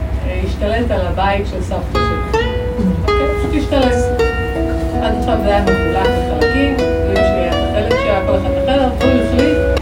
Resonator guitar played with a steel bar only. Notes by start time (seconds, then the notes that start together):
1.95 G#4
2.33 B4
3.08 G#4
3.82 B4
4.19 A#4
5.67 A#4
6.05 B4
6.41 A#4
6.79 B4
7.16 E5
7.52 D5
7.91 C#5
9.01 C#5
9.39 B4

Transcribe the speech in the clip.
אה, השתלט על הבית של סבתא שלי. אוקיי? פשוט השתלט. עד עכשיו זה היה מחולק לחלקים, לאמא שלי היה את החלק שהיה כל אחד אחר, והוא החליט,